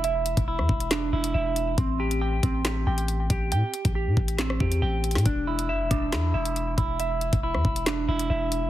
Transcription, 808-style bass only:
X:1
M:4/4
L:1/16
Q:1/4=138
K:Dmix
V:1 name="808-style bass" clef=bass
E,,,3 E,,,2 E,, E,,,4 E,,,2 E,,,4 | A,,,6 A,,,4 A,,,4 A,,,2 | A,, z2 A,,,2 A,, A,,,4 E,,2 A,,,3 A,, | E,,,4 F,,, E,,, E,,,2 E,,2 E,,,4 E,,,2- |
E,,,3 E,,,2 E,, E,,,4 E,,,2 E,,,4 |]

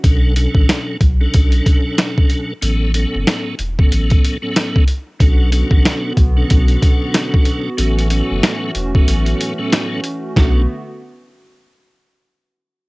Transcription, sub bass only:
X:1
M:4/4
L:1/16
Q:"Swing 16ths" 1/4=93
K:Bm
V:1 name="Sub bass" clef=bass
B,,,3 A,,, z2 B,,,2 B,,,2 z6 | A,,,3 F,,, z2 E,,,2 A,,,2 z6 | B,,,3 A,,, z2 B,,,2 B,,,2 z6 | A,,,3 F,,, z2 E,,,2 A,,,2 z6 |
B,,,2 z12 z2 |]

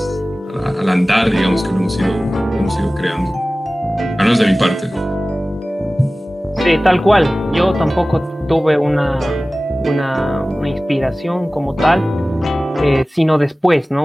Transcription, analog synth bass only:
X:1
M:4/4
L:1/16
Q:"Swing 16ths" 1/4=92
K:Ddor
V:1 name="Analog synth bass" clef=bass
G,,,2 z A,,, z2 G,,, G,,, A,,,2 B,,, B,,, A,,, G,,, ^C,,2 | D,,2 z B,,, z2 A,,, A,,,3 B,,, B,,, z2 G,,,2- | G,,,2 z A,,, z2 G,,, G,,, A,,,2 B,,, B,,, A,,, G,,, ^C,,2 | D,,2 z C,, z2 B,,, B,,,3 C,, C,, z2 G,,,2- |
G,,,2 z A,,, z2 G,,, G,,, A,,, A,, F,, E,, D,, z C,, D,, |]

